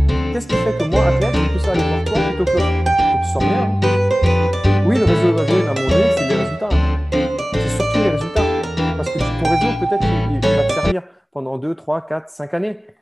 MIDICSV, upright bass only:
0, 0, Header, 1, 2, 480
1, 0, Start_track
1, 0, Key_signature, -1, "minor"
1, 0, Tempo, 413223
1, 109, Time_signature, 4, 2, 24, 8
1, 12687, End_track
2, 0, Start_track
2, 0, Title_t, "Upright bass"
2, 0, Program_c, 0, 32
2, 97, Note_on_c, 0, 38, 77
2, 486, Note_off_c, 0, 38, 0
2, 583, Note_on_c, 0, 34, 75
2, 994, Note_off_c, 0, 34, 0
2, 1066, Note_on_c, 0, 36, 67
2, 1476, Note_off_c, 0, 36, 0
2, 1551, Note_on_c, 0, 38, 83
2, 1959, Note_off_c, 0, 38, 0
2, 2025, Note_on_c, 0, 40, 83
2, 2412, Note_off_c, 0, 40, 0
2, 2500, Note_on_c, 0, 38, 78
2, 2914, Note_off_c, 0, 38, 0
2, 2983, Note_on_c, 0, 40, 76
2, 3395, Note_off_c, 0, 40, 0
2, 3470, Note_on_c, 0, 41, 87
2, 3880, Note_off_c, 0, 41, 0
2, 3938, Note_on_c, 0, 43, 86
2, 4713, Note_off_c, 0, 43, 0
2, 4895, Note_on_c, 0, 41, 75
2, 5312, Note_off_c, 0, 41, 0
2, 5387, Note_on_c, 0, 43, 76
2, 5798, Note_off_c, 0, 43, 0
2, 5870, Note_on_c, 0, 45, 79
2, 6641, Note_off_c, 0, 45, 0
2, 6822, Note_on_c, 0, 40, 68
2, 7595, Note_off_c, 0, 40, 0
2, 7792, Note_on_c, 0, 38, 75
2, 8561, Note_off_c, 0, 38, 0
2, 8738, Note_on_c, 0, 33, 78
2, 9512, Note_off_c, 0, 33, 0
2, 9707, Note_on_c, 0, 40, 84
2, 10476, Note_off_c, 0, 40, 0
2, 10659, Note_on_c, 0, 34, 66
2, 11431, Note_off_c, 0, 34, 0
2, 11619, Note_on_c, 0, 33, 86
2, 12389, Note_off_c, 0, 33, 0
2, 12577, Note_on_c, 0, 28, 77
2, 12687, Note_off_c, 0, 28, 0
2, 12687, End_track
0, 0, End_of_file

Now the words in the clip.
Qu'est-ce qui fait que moi, athlète, je vais plus aller voir toi plutôt que l'autre? Il faut que tu sois meilleur. Oui, le réseau va jouer, mais à un moment donné, c'est les résultats. C'est surtout les résultats. Parce que ton réseau, peut-être, il, va te servir pendant 2, 3, 4, 5 années.